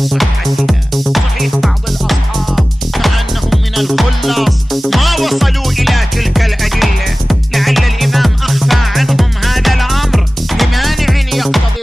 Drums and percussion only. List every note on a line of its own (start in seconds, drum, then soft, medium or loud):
0.11 closed hi-hat soft
0.11 cabasa soft
0.21 kick loud
0.21 clap loud
0.21 closed hi-hat medium
0.21 cabasa soft
0.35 closed hi-hat medium
0.45 open hi-hat medium
0.45 cabasa medium
0.58 closed hi-hat soft
0.58 cabasa soft
0.69 kick loud
0.69 closed hi-hat medium
0.69 cabasa soft
0.82 closed hi-hat medium
0.82 cabasa soft
0.92 open hi-hat loud
0.92 cabasa medium
1.06 cabasa soft
1.16 kick loud
1.16 clap loud
1.16 closed hi-hat medium
1.16 cabasa soft
1.29 closed hi-hat medium
1.29 cabasa soft
1.40 open hi-hat medium
1.40 cabasa medium
1.53 closed hi-hat soft
1.53 cabasa soft
1.63 kick loud
1.63 closed hi-hat medium
1.63 cabasa soft
1.77 closed hi-hat medium
1.87 open hi-hat loud
1.87 cabasa medium
2.00 closed hi-hat soft
2.00 cabasa soft
2.10 kick loud
2.10 clap loud
2.10 closed hi-hat medium
2.10 cabasa soft
2.24 closed hi-hat soft
2.34 open hi-hat medium
2.34 cabasa medium
2.47 closed hi-hat soft
2.47 cabasa soft
2.58 kick loud
2.58 closed hi-hat medium
2.58 cabasa soft
2.71 closed hi-hat medium
2.71 cabasa soft
2.81 open hi-hat loud
2.81 cabasa medium
2.94 clap soft
2.94 closed hi-hat soft
2.94 cabasa soft
3.05 kick loud
3.05 clap loud
3.05 closed hi-hat medium
3.05 cabasa soft
3.18 closed hi-hat medium
3.18 cabasa soft
3.29 open hi-hat medium
3.29 cabasa medium
3.42 closed hi-hat soft
3.42 cabasa soft
3.52 kick loud
3.52 closed hi-hat medium
3.52 cabasa soft
3.66 closed hi-hat medium
3.76 open hi-hat loud
3.76 cabasa medium
3.89 closed hi-hat soft
3.89 cabasa soft
3.99 kick loud
3.99 clap loud
3.99 closed hi-hat medium
3.99 cabasa soft
4.13 closed hi-hat medium
4.23 open hi-hat medium
4.23 cabasa medium
4.36 closed hi-hat soft
4.36 cabasa soft
4.47 kick loud
4.47 closed hi-hat medium
4.47 cabasa soft
4.60 closed hi-hat soft
4.60 cabasa soft
4.70 open hi-hat loud
4.70 cabasa medium
4.83 cabasa soft
4.93 kick loud
4.93 clap loud
4.93 closed hi-hat medium
4.93 cabasa soft
5.07 closed hi-hat medium
5.07 cabasa soft
5.17 open hi-hat loud
5.17 cabasa medium
5.31 closed hi-hat soft
5.31 cabasa soft
5.41 kick loud
5.41 closed hi-hat medium
5.41 cabasa soft
5.54 closed hi-hat medium
5.65 open hi-hat loud
5.65 cabasa medium
5.78 closed hi-hat soft
5.78 cabasa soft
5.88 kick loud
5.88 clap loud
5.88 closed hi-hat medium
5.88 cabasa soft
6.02 closed hi-hat soft
6.12 open hi-hat medium
6.12 cabasa medium
6.25 closed hi-hat soft
6.25 cabasa soft
6.36 kick loud
6.36 closed hi-hat medium
6.36 cabasa soft
6.49 closed hi-hat medium
6.49 cabasa soft
6.59 open hi-hat loud
6.59 cabasa medium
6.72 clap soft
6.72 closed hi-hat soft
6.72 cabasa soft
6.83 kick loud
6.83 clap loud
6.83 closed hi-hat medium
6.83 cabasa soft
6.96 closed hi-hat medium
6.96 cabasa soft
7.06 open hi-hat medium
7.06 cabasa medium
7.20 closed hi-hat soft
7.20 cabasa soft
7.30 kick loud
7.30 closed hi-hat medium
7.30 cabasa soft
7.43 closed hi-hat medium
7.54 open hi-hat loud
7.54 cabasa medium
7.67 closed hi-hat soft
7.67 cabasa soft
7.77 kick loud
7.77 clap loud
7.77 closed hi-hat medium
7.77 cabasa soft
7.91 closed hi-hat soft
8.01 open hi-hat medium
8.01 cabasa medium
8.14 closed hi-hat soft
8.14 cabasa soft
8.24 kick loud
8.24 closed hi-hat medium
8.24 cabasa soft
8.38 closed hi-hat medium
8.38 cabasa soft
8.48 open hi-hat loud
8.48 cabasa medium
8.62 cabasa soft
8.71 kick loud
8.71 clap loud
8.71 closed hi-hat medium
8.71 cabasa soft
8.85 closed hi-hat medium
8.85 cabasa soft
8.95 open hi-hat medium
8.95 cabasa medium
9.09 closed hi-hat soft
9.09 cabasa soft
9.19 kick loud
9.19 closed hi-hat medium
9.19 cabasa soft
9.32 closed hi-hat medium
9.43 open hi-hat loud
9.43 cabasa medium
9.56 closed hi-hat soft
9.56 cabasa soft
9.66 kick loud
9.66 clap loud
9.66 closed hi-hat medium
9.66 cabasa soft
9.79 closed hi-hat medium
9.90 open hi-hat medium
9.90 cabasa medium
10.03 closed hi-hat soft
10.03 cabasa soft
10.14 kick loud
10.14 closed hi-hat medium
10.14 cabasa soft
10.27 closed hi-hat medium
10.27 cabasa soft
10.37 open hi-hat loud
10.37 cabasa medium
10.50 clap soft
10.50 closed hi-hat soft
10.50 cabasa soft
10.60 kick loud
10.60 clap loud
10.60 closed hi-hat medium
10.60 cabasa soft
10.74 closed hi-hat medium
10.74 cabasa soft
10.84 open hi-hat medium
10.84 cabasa medium
10.98 closed hi-hat soft
10.98 cabasa soft
11.08 kick loud
11.08 closed hi-hat medium
11.08 cabasa soft
11.21 closed hi-hat medium
11.32 open hi-hat loud
11.32 cabasa medium
11.45 closed hi-hat soft
11.45 cabasa soft
11.55 kick loud
11.55 clap loud
11.55 closed hi-hat medium
11.55 cabasa soft
11.69 closed hi-hat medium